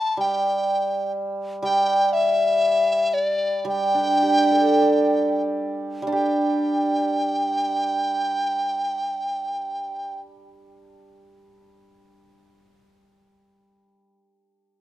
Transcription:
Already playing: A5
0.17 G3 G5
1.62 G3 G5
2.13 E5
3.14 D5
3.65 G3
3.69 G5
3.95 D4
4.22 G4
4.51 A4
4.82 D5
6.02 G3
6.07 D4
6.12 G4 G5

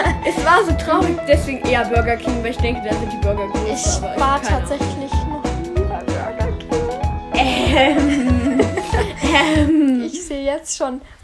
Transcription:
0.03 A1 A2 E3 A3 C#4 E4 A5, kick, closed hi-hat
0.22 A3 C#4 E4 A5, muted upright bass stroke
0.36 A1 A2 E3 A3 C#4 E4 F#5, snare, closed hi-hat
0.56 A3 C#4 E4, muted upright bass stroke, closed hi-hat
0.67 A1 E3 A3 C#4 E5, kick, closed hi-hat
0.71 E4
0.87 C#4 E4, muted upright bass stroke
0.92 A3
1.00 E2 A2 E3 A3 E4, snare, closed hi-hat
1.04 C#4
1.18 C#4 E4 E5, muted upright bass stroke
1.23 A3
1.33 E1 E2 B2 E3 G#3 B3 E4, kick, closed hi-hat
1.51 E3 G#3 B3 E4, muted upright bass stroke
1.62 E1 E2 B2 E3 G#3 B3 E4 G#5, snare, closed hi-hat
1.80 G#3 B3 E4 F#5, muted upright bass stroke, closed hi-hat
1.85 E3
1.93 E1 E3 G#3 E5, kick, closed hi-hat
1.97 B3 E4
2.14 E3 G#3 B3 E4, muted upright bass stroke
2.25 B1 E2 B2 E3 G#3 B3 E5, snare, closed hi-hat
2.29 E4
2.45 E3 G#3 B3 E4, muted upright bass stroke
2.56 E1 E2 B2 E3 G#3 B3 E4 G#5, kick, closed hi-hat
2.75 E3 G#3 B3 E4 F#5
2.88 E1 E2 B2 E3 G#3 B3 E4 G#5, snare, closed hi-hat
3.06 E3 G#3 B3 E4 G#5, closed hi-hat
3.21 E1 E3 G#3 B3 E4, kick, closed hi-hat
3.37 B3 E4 B5
3.41 E3 G#3
3.51 E2 B2 E3 G#3 B3 E4 G#5, snare, closed hi-hat
3.55 C#2
3.70 E3 G#3 B3 E4 F#5
3.83 B1 B2 D#3 A3 B3 F#4 D#5, kick, closed hi-hat
4.02 A3 B3 F#4 F#5, muted upright bass stroke
4.16 B1 B2 D#3 A3 B3 F#4 D#5, snare, closed hi-hat
4.35 A3 B3 F#4, muted upright bass stroke, closed hi-hat
4.48 B1 D#3 A3 B3 F#4, kick, closed hi-hat
4.68 A3 B3 F#4, muted upright bass stroke
4.80 F#2 B2 D#3 A3 B3 F#4 G#5, snare, closed hi-hat
4.99 A3 B3 F#4, muted upright bass stroke
5.11 B1 B2 D#3 A3 B3 F#4 A5, kick, closed hi-hat
5.30 A3 B3 F#4 A5
5.43 B1 B2 D#3 A3 B3 F#4 F#5, snare, closed hi-hat
5.62 A3 B3 F#4, muted upright bass stroke, closed hi-hat
5.75 B1 D#3 A3 B3 F#4 D#5, kick, closed hi-hat
5.95 A3 B3 F#4, muted upright bass stroke
6.07 F#2 B2 D#3 A3 B3 F#4, snare, closed hi-hat
6.26 A3 B3 F#4 E5, muted upright bass stroke
6.39 E1 E2 B2 E3 G#3 B3 E4, kick, closed hi-hat
6.58 E3 G#3 B3 E4
6.69 E1 E2 B2 E3 G#3 B3 E4 G#5, snare, closed hi-hat
6.89 E3 G#3 B3 E4 F#5, muted upright bass stroke, closed hi-hat
7.00 E1 E3 G#3 G#5, kick, closed hi-hat
7.04 B3 E4
7.21 E3 G#3 B3 E4, muted upright bass stroke
7.32 B1 E2 B2 E3 G#3 B3 E4 E5 G#5, snare, closed hi-hat
7.50 G#3 B3 E4 F#5
7.55 E3
7.63 A2 E3 A3 C#4 E4 E5, kick, open hi-hat
7.67 A1
7.82 E4 F#5, muted upright bass stroke
7.86 A3 C#4
7.96 D2 A2 E3 A3 C#4 E4 E5, snare, open hi-hat
8.16 A3 C#4 E4, muted upright bass stroke
8.27 F#2 E3 A3 C#4 E4 C#5, kick, open hi-hat
8.46 A3 C#4 E4 E5, muted upright bass stroke
8.58 F#2 A2 E3 A3 C#4 E4 E5, snare, open hi-hat
8.77 C#4 E4 G#5, muted upright bass stroke
8.82 A3
8.90 A1 A2 E3 A3 A5, kick, open hi-hat
8.94 C#4 E4
9.10 A3 C#4 E4, muted upright bass stroke
9.23 D2 A2 E3 A3 C#4 E4, snare, open hi-hat
9.41 A3 C#4 E4, muted upright bass stroke
9.55 F#2 E3 A3 C#4 E4, kick, open hi-hat

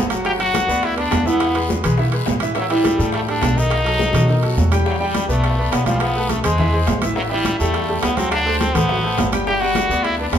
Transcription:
Already playing: G1
0.10 F#3 F#4 F#5, high bongo, high timbale, short guiro
0.25 F#3 F#4 G4 F#5, high bongo, high conga, high timbale, long guiro
0.39 F#3 F#4 F#5, high conga, high timbale
0.54 high bongo, high conga, high timbale, low timbale, short guiro
0.68 D2 B3 B4 D5, high bongo, high conga, short guiro
0.83 E4, high bongo, high conga, high timbale, long guiro
0.97 B3 D4 B4 D5, high bongo, high conga, high timbale
1.11 E2, high bongo, low bongo, high conga, high timbale, low timbale, short guiro
1.26 E3 B3 E4 E5, high bongo, high conga, short guiro
1.40 high bongo, high conga, high timbale, long guiro
1.55 G#3 G#4 B4, high bongo, high conga, high timbale
1.69 high bongo, high conga, low timbale, short guiro
1.84 B1 G#3 G#4 B4, high conga, low conga, high timbale, short guiro
1.98 E3 E4 E5, high bongo, high conga, long guiro
2.12 G#3 G#4 B4, high bongo, high conga, high timbale
2.26 A1, high bongo, low bongo, high conga, low timbale, short guiro
2.40 E3 E4 E5, high bongo, high timbale, short guiro
2.55 E3 F#3 E4 E5, high bongo, high conga, high timbale, long guiro
2.70 E3 G3 E4 E5, high conga, high timbale
2.84 high bongo, high conga, high timbale, low timbale, short guiro
2.99 A2 G3 G4 A4, high bongo, high conga, short guiro
3.12 A3, high bongo, high conga, high timbale, long guiro
3.27 G3 D4 G4 A4, high bongo, high conga, high timbale
3.42 B1, high bongo, low bongo, high conga, high timbale, low timbale, short guiro
3.56 D#3 D#4 D#5, high bongo, short guiro
3.70 high bongo, high conga, high timbale, long guiro
3.85 F#3 F#4 A4, high bongo, high conga, high timbale
3.99 high bongo, high conga, low timbale, short guiro
4.13 B2 F#3 F#4 A4, high bongo, high conga, low conga, high timbale, short guiro
4.28 D#3 D#4 D#5, low bongo, high conga, long guiro
4.43 F#3 F#4 A4, high conga, high timbale
4.57 E2, high conga, low timbale, short guiro
4.71 G3 G4 G5, low bongo, high conga, high timbale, short guiro
4.85 F#3 G3 G4 G5, high bongo, high conga, long guiro
5.00 G3 G4 G5, high conga
5.14 high bongo, high conga, high timbale, low timbale, short guiro
5.29 B1 A3 B3 B4 D5, high conga, short guiro
5.43 high bongo, high conga, high timbale, long guiro
5.58 B3 B4 D5, high conga
5.72 B1 B3, high bongo, low bongo, high conga, high timbale, low timbale, short guiro
5.86 F3 G3 F4 F5, high conga, high timbale, short guiro
6.00 B3, high bongo, high conga, high timbale, long guiro
6.15 A3 A4 B4, high bongo, high conga
6.29 A3, high bongo, high conga, high timbale, low timbale, short guiro
6.43 E2 G#3 G#4 C5, high conga, low conga, high timbale, short guiro
6.58 E3 E4 E5, high bongo, high conga, low conga, long guiro
6.73 G#3 G#4 C5, high bongo, high conga
6.87 A1, high bongo, low bongo, high conga, high timbale, low timbale, short guiro
7.02 E3 E4 E5, high bongo, high conga, high timbale, short guiro
7.15 E3 F#3 E4 E5, high bongo, high conga, long guiro
7.30 E3 G3 E4 E5, high conga
7.45 high bongo, high conga, high timbale, low timbale, short guiro
7.59 E2 G3 A3 G4 A4, high conga, short guiro
7.74 high bongo, high conga, high timbale, long guiro
7.88 G3 G4 A4, high conga
8.01 D2 B3, high bongo, low bongo, high conga, high timbale, low timbale, short guiro
8.17 F#3 C4 F#4 F#5, high conga, high timbale, short guiro
8.31 D4, high bongo, high conga, high timbale, long guiro
8.46 A3 A4 C5, high bongo, high conga
8.60 C4, high bongo, high conga, high timbale, low timbale, short guiro
8.74 A1 A3 B3 A4 C5, high conga, low conga, high timbale, short guiro
8.88 F#3 F#4 F#5, high bongo, high conga, long guiro
9.03 A3 A4 C5, high bongo, high conga
9.18 G1, high bongo, low bongo, high conga, high timbale, low timbale, short guiro
9.32 G3 G4 G5, high bongo, high conga, high timbale, short guiro
9.47 G3 G4 G5, high bongo, high conga, long guiro
9.61 G3 F#4 G4 G5, high conga
9.75 high bongo, high conga, high timbale, low timbale, short guiro
9.89 D2 B3 B4 D5, high conga, short guiro
10.04 E4, high bongo, high conga, high timbale, long guiro
10.18 B3 D4 B4 D5, high conga
10.30 E2 C4 D4, high bongo, low bongo, high conga, high timbale, low timbale
10.35 short guiro

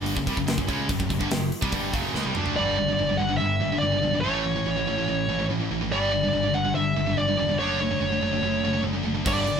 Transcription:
Already playing: G1 G2 D3 G3
0.06 open hi-hat
0.16 F#1 F#2 C#3, kick
0.26 C2 C3 G3, kick, open hi-hat
0.37 F#1 F#2 C#3, kick
0.47 F#1 F#2 C#3, snare, open hi-hat
0.58 F#1 F#2 C#3, kick
0.68 C#2 C#3 G#3 C#4, kick, open hi-hat
0.89 F#1 F#2 C#3, kick, open hi-hat
1.00 F#1 F#2 C#3, kick
1.10 F#1 F#2 C#3, kick, open hi-hat
1.19 G1 G2 D3, kick
1.31 F#1 F#2 C#3, snare, open hi-hat
1.52 open hi-hat
1.62 C2 C3 G3, kick
1.72 G1 G2 D3 G3, kick, open hi-hat
1.93 F#1 F#2 C#3 F#3, kick, open hi-hat
2.14 C#2 C#3 G#3, snare
2.25 C2 C3 G3, high tom
2.35 D2 D3 A3 D4, mid tom
2.46 floor tom
2.56 G1 G2 D3 G3 D5
2.78 G2 D3
2.89 G2 D3
2.99 G1 G2 D3
3.09 G2 D3
3.17 G1 G2 D3 F#5
3.30 G2 D3
3.37 G1 G2 D3 E5
3.62 G1 G2 D3
3.73 G2 D3
3.78 D5
3.83 G1 G2 D3
3.93 G2 D3
4.03 B1 G2 D3
4.14 G2 D3
4.21 A1 A2 E3 A3 C#5
4.45 A2 E3
4.55 A2 E3
4.66 A1 A2 E3
4.77 A2 E3
4.87 A1 A2 E3
4.97 A2 E3
5.08 A1 A2 E3
5.28 A1 A2 E3
5.39 A2 E3
5.49 A1 A2 E3
5.60 A2 E3
5.71 A1 A2 E3
5.81 A2 E3
5.92 G1 G2 D3 G3 D5
6.13 G2 D3
6.24 G2 D3
6.33 G1 G2 D3
6.44 G2 D3
6.54 G1 G2 D3 F#5
6.65 G2 D3
6.75 G1 G2 D3 E5
6.96 G1 G2 D3
7.06 G2 D3
7.17 G1 G2 D3 D5
7.28 G2 D3
7.37 E1 G2 D3
7.48 G2 D3
7.57 F#1 D3 A3 D4 C#5
7.80 D3 A3
7.90 D3 A3
7.99 F#1 D3 A3
8.10 D3 A3
8.21 F#1 D3 A3
8.31 D3 A3
8.41 F#1 D3 A3
8.62 F#1 D3 A3
8.73 D3 A3
8.83 F#1 D3 A3
8.95 D3 A3
9.04 F#1 D3 A3
9.15 D3 A3
9.25 G1 G2 D3 G3 D5, kick, crash
9.46 G2 D3, crash

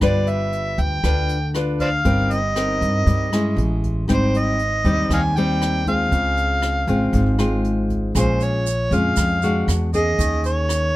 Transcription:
0.01 G1 G3 D4 F4 B4 D5, kick, cross-stick, closed hi-hat
0.27 E5, closed hi-hat
0.53 closed hi-hat
0.78 D2 G5, kick, closed hi-hat
1.03 D2 D3 D4 F4 B4, kick, cross-stick, closed hi-hat
1.29 closed hi-hat
1.54 D4 F4 B4, cross-stick, closed hi-hat
1.80 C5 D5 F5, kick, closed hi-hat
2.05 G1 G3 C4 D#4 A#4, kick, closed hi-hat
2.31 D#5, closed hi-hat
2.56 C4 D#4 A#4, cross-stick, closed hi-hat
2.81 G2, kick, closed hi-hat
3.06 G2 G3, kick, closed hi-hat
3.32 G#3 C#4 E4, cross-stick, closed hi-hat
3.56 A1, closed hi-hat
3.83 kick, closed hi-hat
4.08 G#1 G#2 G3 C4 D#4, kick, cross-stick, closed hi-hat
4.14 C5
4.34 D#5, closed hi-hat
4.59 closed hi-hat
4.85 D#2 G3 C4 D#4, kick, closed hi-hat
5.10 D#2 D#3 D#5 F5 G#5, kick, cross-stick, closed hi-hat
5.36 G3 C4 D#4 G5, closed hi-hat
5.61 cross-stick, closed hi-hat
5.86 G#3 C4 F4 F5, kick, closed hi-hat
6.11 C#2 C#3, kick, closed hi-hat
6.37 closed hi-hat
6.62 cross-stick, closed hi-hat
6.87 G#1 G#3 C4 F4, kick, closed hi-hat
7.13 G#1 G#2, kick, closed hi-hat
7.39 G#3 C4 F4, cross-stick, closed hi-hat
7.64 closed hi-hat
7.89 kick, closed hi-hat
8.15 A#1 A#2 G#3 C#4 F4 C5, kick, cross-stick, closed hi-hat, shaker
8.40 C#5, closed hi-hat, shaker
8.66 closed hi-hat, shaker
8.91 F2 G#3 C#4 F4, kick, closed hi-hat, shaker
8.95 F5
9.16 F2, kick, cross-stick, closed hi-hat, shaker
9.42 G#3 D4 F#4, closed hi-hat, shaker
9.68 E2, cross-stick, closed hi-hat, shaker
9.93 A#3 C#4 G#4 D#5, kick, closed hi-hat, shaker
10.19 D#2 D#3, kick, closed hi-hat, shaker
10.44 C#5, closed hi-hat, shaker
10.69 cross-stick, closed hi-hat, shaker

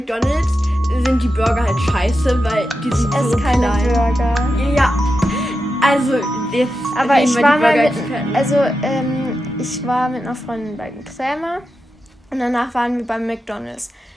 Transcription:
0.22 C#2 C#3 E3 G#3 B3 D#4 C#6, kick, closed hi-hat
0.43 C#2, closed hi-hat
0.48 closed hi-hat
0.53 closed hi-hat
0.59 closed hi-hat
0.64 closed hi-hat
0.84 closed hi-hat
1.05 E6, finger snap, closed hi-hat
1.46 C#2 D#6, kick, closed hi-hat
1.67 C#3 C#6
1.77 C#2
1.88 C#2 D#6, kick, closed hi-hat
2.08 closed hi-hat
2.14 closed hi-hat
2.19 closed hi-hat
2.24 closed hi-hat
2.29 closed hi-hat
2.50 E6, closed hi-hat
2.70 finger snap, closed hi-hat
2.92 C#3 D#6, kick
3.12 C#6, closed hi-hat
3.33 C#2 D#6, kick
3.53 B1 F#3 D#4 B5, kick, closed hi-hat
3.74 B1, closed hi-hat
3.79 closed hi-hat
3.85 closed hi-hat
3.90 closed hi-hat
3.95 closed hi-hat
4.15 closed hi-hat
4.35 D#6, finger snap, closed hi-hat
4.77 B1 C#6, kick, closed hi-hat
4.99 B5
5.19 C#6
5.82 D#6
6.23 B5
6.84 C#3 E3 G#3 B3 D#4 C#6

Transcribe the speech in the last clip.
McDonalds sind die Burger halt scheiße, weil die Ich sind esse so keine klein. Burger. Ja, also jetzt Aber ich war mal mit, also ähm, ich war mit einer Freundin bei Krämer und danach waren wir beim McDonalds,